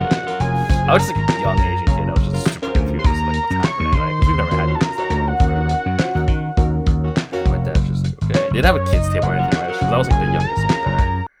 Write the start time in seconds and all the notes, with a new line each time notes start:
Already playing: F3 C#4 G#4 A#4 F#5
0.11 snare, clap, closed hi-hat
0.27 F#3 F4 A#4, closed hi-hat
0.40 F1 C#4 F4 G#4 A#4 G#5, closed hi-hat
0.69 F#1 C#4 F4 G#4 C5, kick, closed hi-hat
0.86 C#4 F4 G#4 A#4
0.99 A#5, closed hi-hat
1.15 G#1, closed hi-hat
1.28 C#4 F4 G#4 A#4, snare, clap, closed hi-hat
1.45 F#1 C#4 F4 G#4 A#4
1.57 F#2, kick, closed hi-hat
1.87 F#1 C#4 F4 G#4 C#5, kick, closed hi-hat
2.16 F#1, kick, closed hi-hat
2.33 F#3 F4 A#4
2.46 snare, clap, closed hi-hat
2.62 F#3 C#4 F4 G#4 A#4 C5, closed hi-hat
2.75 D2, kick, closed hi-hat
2.99 C6
3.05 D#2 A#5, kick, closed hi-hat
3.34 closed hi-hat
3.50 F#2
3.63 C#6, snare, clap, closed hi-hat
3.80 D#2
3.92 D#3 C6, kick, closed hi-hat
4.22 D#2, kick, closed hi-hat
4.51 D#2 C#4 F4 F#4 A#4, closed hi-hat
4.68 D#3 C#4 F#4
4.75 A5
4.81 A#5, snare, clap, closed hi-hat
4.97 D#3 C#4 F#4, closed hi-hat
5.10 D2 C#4 F4 F#4 A#4, closed hi-hat
5.28 F#5
5.40 D#2 C#4 F4 F#4 A#4, kick, closed hi-hat
5.56 C#4 D#4 F#4 A#4
5.69 closed hi-hat
5.86 F#2
5.98 C#4 F4 F#4 C5, snare, clap, closed hi-hat
6.15 D#2 C#4 D#4 F#4 A#4
6.28 D#3, kick, closed hi-hat
6.57 D#2 C#4 D#4 F#4 A#4, kick, closed hi-hat
6.86 D#2, kick, closed hi-hat
7.03 D#3 C#4 F#4
7.16 snare, clap, closed hi-hat
7.32 D#3 C#4 F#4 A#4 F5, closed hi-hat
7.46 F1, kick, closed hi-hat
7.75 F#1, kick, closed hi-hat
8.04 closed hi-hat
8.21 G#1, closed hi-hat
8.34 C#5, snare, clap, closed hi-hat
8.51 F#1
8.63 F#2 C#5, kick, closed hi-hat
8.93 F#1 D#5, kick, closed hi-hat
9.22 F#1 F3 C#4 G#4 A#4 F#5, closed hi-hat
9.39 F#3 F4 A#4
9.52 snare, clap, closed hi-hat
9.68 F3 F#3 A#4
9.81 F1 C#4 F4 G#4 A#4, closed hi-hat
10.10 F#1 C#4 F4 G#4 A#4 G#5, kick, closed hi-hat
10.27 C#4 F4 G#4 A#4
10.40 A#5, closed hi-hat
10.57 G#1
10.69 C#4 F4 G#4 A#4, snare, clap, closed hi-hat
10.85 F#1 C#4 F4 G#4 C#5
10.98 F#2, kick, closed hi-hat